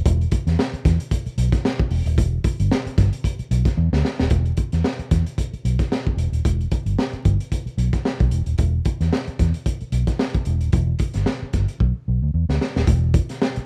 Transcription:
0.06 E1, kick, closed hi-hat
0.21 closed hi-hat
0.31 kick, closed hi-hat
0.47 E2, snare, closed hi-hat
0.59 snare
0.73 muted fingered electric bass stroke, closed hi-hat
0.85 E2, kick, snare, closed hi-hat
1.00 closed hi-hat
1.11 kick, closed hi-hat
1.26 muted fingered electric bass stroke, closed hi-hat
1.38 B1, closed hi-hat
1.52 kick, snare, closed hi-hat
1.65 snare
1.79 kick
1.91 E1, open hi-hat
2.06 D#1, closed hi-hat
2.18 E1, kick, closed hi-hat
2.44 kick, closed hi-hat
2.60 G1, closed hi-hat
2.71 snare
2.86 muted fingered electric bass stroke, closed hi-hat
2.98 G1, kick, snare, closed hi-hat
3.13 closed hi-hat
3.24 kick, closed hi-hat
3.39 muted fingered electric bass stroke, closed hi-hat
3.51 B1, closed hi-hat
3.65 kick, snare, closed hi-hat
3.77 E2
3.93 D2, snare
4.05 snare
4.19 D#1, snare
4.30 E1, kick, closed hi-hat
4.46 closed hi-hat
4.57 kick, closed hi-hat
4.72 E2, snare, closed hi-hat
4.84 snare
4.99 muted fingered electric bass stroke, closed hi-hat
5.11 E2, kick, snare, closed hi-hat
5.26 closed hi-hat
5.38 kick, closed hi-hat
5.53 muted fingered electric bass stroke, closed hi-hat
5.65 B1, closed hi-hat
5.79 kick, snare, closed hi-hat
5.92 snare
6.07 kick
6.17 E1, closed hi-hat
6.32 D#1, closed hi-hat
6.45 E1, kick, closed hi-hat
6.61 closed hi-hat
6.71 kick, closed hi-hat
6.86 G1, closed hi-hat
6.99 snare
7.13 muted fingered electric bass stroke, closed hi-hat
7.25 G1, kick, closed hi-hat
7.40 closed hi-hat
7.52 kick, closed hi-hat
7.66 muted fingered electric bass stroke, closed hi-hat
7.78 B1, closed hi-hat
7.93 kick, snare, closed hi-hat
8.05 snare
8.20 B1, kick, closed hi-hat
8.31 E1, closed hi-hat
8.46 D#1, closed hi-hat
8.58 E1, kick, closed hi-hat
8.85 kick, closed hi-hat
9.00 E2, snare, closed hi-hat
9.13 snare
9.27 muted fingered electric bass stroke, closed hi-hat
9.39 E2, kick, snare, closed hi-hat
9.54 closed hi-hat
9.66 kick, closed hi-hat
9.81 muted fingered electric bass stroke, closed hi-hat
9.92 B1, closed hi-hat
10.07 kick, snare, closed hi-hat
10.19 snare
10.34 kick, closed hi-hat
10.45 E1, closed hi-hat
10.61 D#1, closed hi-hat
10.72 E1, kick, closed hi-hat
10.99 kick, closed hi-hat
11.14 G1, snare, closed hi-hat
11.26 snare
11.42 muted fingered electric bass stroke
11.53 G1, kick, snare, closed hi-hat
11.68 closed hi-hat
11.80 B1, kick
12.08 B1
12.22 D2
12.34 E2
12.49 D2, snare
12.61 snare
12.76 D#1, snare
12.87 E1, kick, closed hi-hat
13.14 kick, closed hi-hat
13.29 snare, closed hi-hat
13.42 snare
13.56 muted fingered electric bass stroke, closed hi-hat

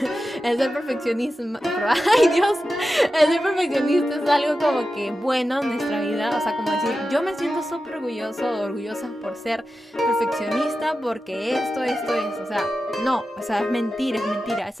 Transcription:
0.05 D#4 F#4 G#4 B4 C#5
0.57 D#4 F#4 B4 C#5
0.90 D#4 F4 F#4 C#5
1.61 D#4 F#4 B4 C#5
1.94 D#4 F#4 C#5
2.13 D4 F4 G#4 A#4
2.17 F4
2.64 D4 F4 G#4 A#4
2.70 F#4
2.97 D4 F4 A#4
3.21 F4
3.69 D4 F4 G#4 A#4
3.74 D4
4.01 D4 F4 A#4
4.21 D4 F4 G#4 A#4
4.26 F4
4.60 F4
4.73 D4 F4 G#4 A#4
5.07 D4 F4 A#4
5.62 A#3
5.77 D4 F4 G#4 A#4
6.11 D4 F4 A#4
6.28 D#4 F#4 A#4 C#5
6.66 D#4
6.81 D#4 F#4 A#4 C#5
6.86 C#4
7.14 D#4 F#4 C#5
7.38 D#4
7.86 D#4 F#4 A#4 C#5
8.19 D#4 F#4 C#5
8.37 D#4 F#4 A#4 C#5
8.90 D#4 F#4 A#4 C#5
9.01 C#4
9.23 D#4 F#4 C#5
9.93 D#4 F#4 A#4 C#5
9.99 A#4
10.27 D#4 F#4 C#5
10.32 D#5
10.47 D#4 G4 A#4 D#5
10.51 D#5
10.80 D#4 A#4 D#5
11.32 D#4 A#4 D#5
11.51 D#4 G4 A#4 D#5
11.55 G5
11.84 D#4 A#4 D#5
11.88 F5
12.02 D#4 G4 A#4 D#5
12.08 D#5
12.35 D#4 A#4 D#5
12.54 F4 G#4 C5 D#5
12.58 D5
12.87 F4 G#4 D#5
12.93 C5
13.39 F4 G#4 D#5
13.59 F4 G#4 C5 D#5
13.91 F4 G#4 D#5
14.10 F4 G#4 C5 D#5
14.17 D#5
14.44 F4 G#4 D#5
14.50 F5

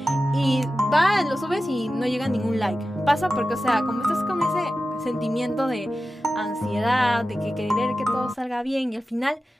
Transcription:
0.07 C#3 A#5
0.42 C#4
0.79 G#3 C6
1.14 C#4
1.51 F4
1.87 C#4
2.25 G#2
2.60 G#3
2.96 D#3
3.31 G#3 C#6
3.67 C4 D#6
4.05 G#3 D#6
4.41 D#3 C6
4.76 D#4
5.14 D#3
5.49 D#4
5.86 A#3
6.24 D#4 A#5
6.61 G#2
6.98 G#3
7.35 D#3
7.70 G#3 C6
8.06 A#3 D#6

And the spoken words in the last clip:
y va, lo subes y no llega ningún like. Pasa porque, o sea, como estás con ese sentimiento de ansiedad, de que querer que todo salga bien y al final